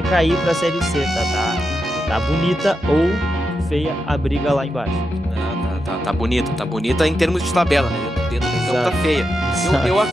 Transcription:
<<
  \new Staff \with { instrumentName = "Trumpet" } { \time 4/4 \key ees \minor \tempo 4 = 118 des''8 des''4 f''16 ges''4~ ges''16 ees''8 ees''8 | des''4 des''8 bes'4. r4 | r1 | r2. des''4 |
des''8 ges''4 ees''8 f''4. ges''8 | }
  \new Staff \with { instrumentName = "Tenor saxophone" } { \time 4/4 \key ees \minor des'8 des'4 f'16 ges'4~ ges'16 ees'8 ees'8 | des'4 des'8 bes4. r4 | r1 | r2. des'4 |
des'8 ges'4 ees'8 f'4. ges'8 | }
  \new Staff \with { instrumentName = "Clean electric guitar" } { \time 4/4 \key ees \minor <ges bes des' f'>16 r16 <ges bes des' f'>16 r8. <ges bes des' f'>16 r8 <bes des' f'>16 <ges bes des' f'>16 <bes des' f'>16 r8 <ges bes des' f'>16 r16 | r8 <ges bes des' f'>16 r8. <ges bes des' f'>16 r8 <des' f'>16 <ges bes des' f'>16 r8. <ges bes des' f'>16 r16 | r8 <ges bes des' f'>16 r8. <ges bes des' f'>16 r8. <ges bes des' f'>16 <bes des' f'>16 r8 <ges bes des' f'>16 r16 | r8 <ges bes des' f'>16 r8. <ges bes des' f'>16 r8. <ges bes des' f'>16 r8. <ges bes des' f'>16 r16 |
r8 <ges bes des' f'>16 r8. <ges bes des' f'>16 r8. <ges bes des' f'>16 <bes des' f'>16 r8 <ges bes des' f'>16 r16 | }
  \new Staff \with { instrumentName = "Clean electric guitar" } { \clef bass \time 4/4 \key ees \minor ees8 des8 ees8 f8 ges16 ges8 f8 des8 ees16 | ees8 des8 ees8 f8 ges16 ges8 f8 des8 ees16 | ees8 des8 ees8 f8 ges16 ges8 f8 des8 ees16 | ees8 des8 ees8 f8 ges16 ges8 f8 bes,8 ees16 |
ees8 bes,8 ees8 f8 ges16 ges8 f8 des8 ees16 | }
  \new Staff \with { instrumentName = "Fingered electric bass" } { \clef bass \time 4/4 \key ees \minor ees,16 des,16 r16 ees8 r16 ees,8. ees,8 r16 ees,8 r8 | ees,16 des,16 r16 ees8 r16 ees,8. ees,8 r16 ees,8 r8 | ees,16 des,16 r16 ees8 r16 ees,8. ees,8 r16 ees,8 r8 | ees,16 des,16 r16 ees8 r16 ees,8. ees,8 r16 ees,8 r8 |
ees,16 des,16 r16 ees8 r16 ees,8. ees,8 r16 ees,8 r8 | }
>>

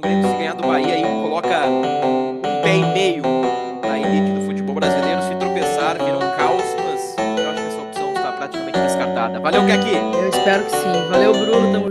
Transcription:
<<
  \new Staff \with { instrumentName = "Harpsichord" } { \time 3/4 \key g \major \tempo 4 = 76 r2. | r2. | d'16 fis'8 g'16 a'16 e'8 fis'16 g'16 a'16 g'8 | a'16 b'16 a'8 g'16 fis'8 e'16 d'4 |
b4 g'8 fis'8 e'4 | }
  \new Staff \with { instrumentName = "Harpsichord" } { \clef bass \time 3/4 \key g \major << { g,16 b,8 c16 d16 a,8 b,16 c16 d16 c8 | d16 e16 d8 c16 b,8 a,16 g,4 | r2. | r2. |
g'16 b'8 c''16 d''16 a'8 b'16 c''16 d''16 c''8 | } \\ { r2. | r2. | fis,4 d8 cis8 b,4 | a,2 fis,4 |
g,8 a,8 b,8 d8 c8 g,8 | } >> }
>>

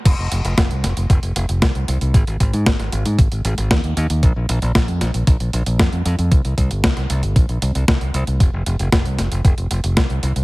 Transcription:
<<
  \new Staff \with { instrumentName = "Fingered electric bass" } { \clef bass \time 4/4 \key f \minor \tempo 4 = 115 f,,16 f,,16 f,,16 f,,16 f,,16 c,16 f,,16 f,,16 f,,16 f,,16 f,,16 f,,16 c,16 c,16 c,16 c,16 | aes,,16 aes,,16 aes,,16 aes,16 aes,,16 aes,,16 aes,,16 aes,16 aes,,16 aes,,16 aes,,16 aes,,16 ees,16 ees,16 ees,16 ees,16 | bes,,16 bes,,16 bes,,16 bes,,16 r16 f,16 bes,,16 bes,,16 bes,,16 bes,,16 bes,,16 bes,,16 f,16 f,16 f,16 f,16 | c,16 c,16 c,16 g,,16 c,16 c,16 c,16 g,,16 bes,,16 bes,,16 c,16 c,16 c,16 c,16 c,16 c,16 |
f,,16 f,,16 f,,16 f,,16 f,,16 c,16 f,,16 f,,16 f,,16 f,,16 f,,16 f,,16 c,16 c,16 c,16 c,16 | }
  \new DrumStaff \with { instrumentName = "Drums" } \drummode { \time 4/4 <cymc hh bd>8 hh16 hh16 <hh bd sn>16 hh16 <hh sn>16 hh16 <hh bd>16 hh16 hh16 hh16 <hh bd sn>16 hh16 hh16 hh16 | <hh bd>16 hh16 <hh bd>16 hh16 <hh bd sn>16 <hh sn>16 hh16 hh16 <hh bd>16 hh16 hh16 hh16 <hh bd sn>16 hh16 hh16 hh16 | <hh bd>8 hh16 hh16 <hh bd sn>16 hh16 <hh sn>16 hh16 <hh bd>16 hh16 hh16 hh16 <hh bd sn>16 hh16 hh16 hh16 | <hh bd>16 hh16 <hh bd>16 hh16 <hh bd sn>16 <hh sn>16 hh16 hh16 <hh bd>16 hh16 hh16 hh16 <hh bd sn>16 hh16 hh16 hh16 |
<hh bd>8 hh16 hh16 <hh bd sn>16 hh16 <hh sn>16 hh16 <hh bd>16 hh16 hh16 hh16 <hh bd sn>16 hh16 hh16 hh16 | }
>>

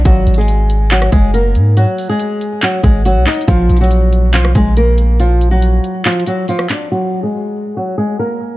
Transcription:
<<
  \new Staff \with { instrumentName = "Nylon-string guitar" } { \time 4/4 \key ees \minor \tempo 4 = 140 <ges ges'>8. <aes aes'>4~ <aes aes'>16 <ges ges'>8 <aes aes'>8 <bes bes'>4 | <ges ges'>8. <aes aes'>4~ <aes aes'>16 <ges ges'>8 <aes aes'>8 <ges ges'>8 <ees' ees''>8 | <f f'>8. <ges ges'>4~ <ges ges'>16 <f f'>8 <aes aes'>8 <bes bes'>4 | <f f'>8. <ges ges'>4~ <ges ges'>16 <f f'>8 <ges ges'>8 <f f'>8 <d' d''>8 |
<ges ges'>8. <aes aes'>4~ <aes aes'>16 <ges ges'>8 <aes aes'>8 <bes bes'>4 | }
  \new Staff \with { instrumentName = "808-style bass" } { \clef bass \time 4/4 \key ees \minor aes,,8 aes,,2 ges,,4 aes,8~ | aes,16 r2 r16 aes,,8. ces,16 r8 | bes,,8 bes,,4. ces,8 bes,,4.~ | bes,,4. r2 r8 |
r1 | }
  \new DrumStaff \with { instrumentName = "Drums" } \drummode { \time 4/4 \tuplet 3/2 { <hh bd>16 r16 r16 hh16 hh16 hh16 } hh8 hh8 <hc hh>16 ss16 <hh bd>8 hh8 hh8 | hh8 hho8 hh8 hh8 <hc hh>8 <hh bd>8 \tuplet 3/2 { hh16 r16 r16 <hc hh>16 hh16 hh16 } | \tuplet 3/2 { <hh bd>16 r16 r16 hh16 hh16 hh16 } hh8 hh8 <hc hh>16 ss16 <hh bd>8 hh8 hh8 | hh8 hh8 hh8 hh8 \tuplet 3/2 { <hc hh>16 hh16 hh16 hh16 r16 r16 } hh16 ss16 <hc hh>8 |
r4 r4 r4 r4 | }
>>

